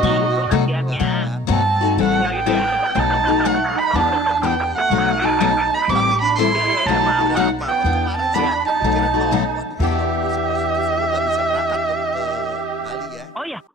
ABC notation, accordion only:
X:1
M:4/4
L:1/8
Q:"Swing" 1/4=123
K:Bphr
V:1 name="Accordion"
F2 z4 C2 | [K:Em] A, B,3 ^D2 A, D | D2 B, A,2 ^D2 D | G D E2 ^D2 A, B,- |
B, C D ^D4 z | G8- | G8 |]